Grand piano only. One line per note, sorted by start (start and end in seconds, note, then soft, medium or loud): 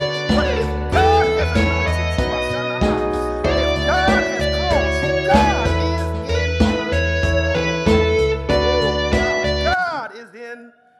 0.00 0.94 D3 medium
0.00 0.29 D4 medium
0.00 0.29 F#4 medium
0.00 0.30 B4 medium
0.29 0.78 D4 medium
0.29 0.79 F#4 medium
0.29 0.79 B4 medium
0.92 1.83 E3 medium
0.92 1.41 E4 medium
0.92 1.42 A4 medium
0.92 1.42 B4 medium
1.55 2.04 E4 medium
1.55 2.05 A4 medium
1.55 2.05 B4 medium
2.18 3.09 B2 medium
2.18 2.67 D#4 medium
2.18 2.68 F#4 medium
2.18 2.68 B4 medium
2.81 3.30 D#4 medium
2.81 3.31 F#4 medium
2.81 3.31 G#4 loud
3.44 4.35 D3 medium
3.44 3.93 E4 medium
3.44 3.94 F#4 medium
3.44 3.94 D5 medium
4.07 4.57 E4 medium
4.07 4.57 F#4 medium
4.07 4.57 C#5 medium
4.70 4.95 E4 medium
4.70 4.95 F#4 medium
4.70 4.96 D5 medium
5.02 5.27 E4 medium
5.02 5.27 F#4 medium
5.02 5.27 D5 medium
5.34 5.64 E4 medium
5.34 5.66 F#4 medium
5.34 5.66 D5 medium
5.65 6.56 E3 medium
5.65 6.41 E4 medium
5.65 6.41 A4 medium
5.65 6.42 B4 medium
6.60 7.09 E4 medium
6.60 7.10 A4 medium
6.60 7.10 B4 medium
7.23 7.48 E4 medium
7.23 7.48 A4 medium
7.23 7.48 C#5 medium
7.54 7.79 E4 medium
7.54 7.79 A4 medium
7.54 7.80 B4 medium
7.86 8.35 E4 medium
7.86 8.36 A4 medium
7.86 8.36 B4 medium
8.49 9.40 D3 medium
8.49 8.98 D4 medium
8.49 8.99 F#4 medium
8.49 8.99 B4 loud
9.12 9.62 D4 medium
9.12 9.62 F#4 medium
9.12 9.62 B4 medium